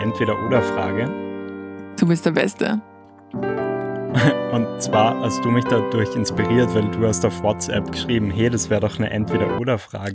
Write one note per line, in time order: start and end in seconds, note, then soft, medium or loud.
0.00 0.47 F#2 soft
0.00 0.48 A3 soft
0.00 0.49 D4 soft
0.00 0.52 A4 medium
0.00 0.56 C5 medium
0.46 3.34 G2 medium
0.46 3.34 G3 soft
0.51 3.37 A#3 soft
0.51 3.36 D4 soft
0.55 3.39 G4 medium
0.55 3.00 A#4 medium
3.33 4.08 B2 medium
3.33 4.10 G3 soft
3.38 4.12 D4 soft
3.43 3.50 G4 medium
3.48 3.56 A4 medium
3.57 4.15 E4 medium
3.57 4.10 G4 medium
4.09 4.86 B2 medium
4.09 4.84 G3 soft
4.14 4.88 D4 soft
4.19 4.89 B4 medium
4.19 4.93 D5 loud
4.83 6.30 C3 medium
4.83 6.31 G3 soft
4.88 6.31 C4 soft
4.88 6.33 E4 soft
4.93 5.62 G4 medium
4.93 5.65 C5 medium
5.66 6.36 G4 medium
5.66 6.28 B4 medium
6.29 7.74 F2 medium
6.29 7.75 F3 soft
6.29 7.75 C4 soft
6.38 9.26 F4 medium
6.38 8.86 A4 loud
7.73 9.21 E2 medium
7.73 9.22 G3 soft
7.77 9.23 C4 soft
9.21 9.59 F2 medium
9.21 9.59 F3 soft
9.25 9.59 A3 soft
9.25 9.59 D4 soft
9.30 9.48 F4 medium
9.30 9.49 A4 loud
9.49 9.59 G4 medium
9.49 9.59 B4 medium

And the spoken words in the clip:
Entweder-Oder-Frage. Du bist der Beste. Und zwar hast du mich dadurch inspiriert, weil du hast auf WhatsApp geschrieben, hey, das wäre doch eine Entweder-Oder-Frage.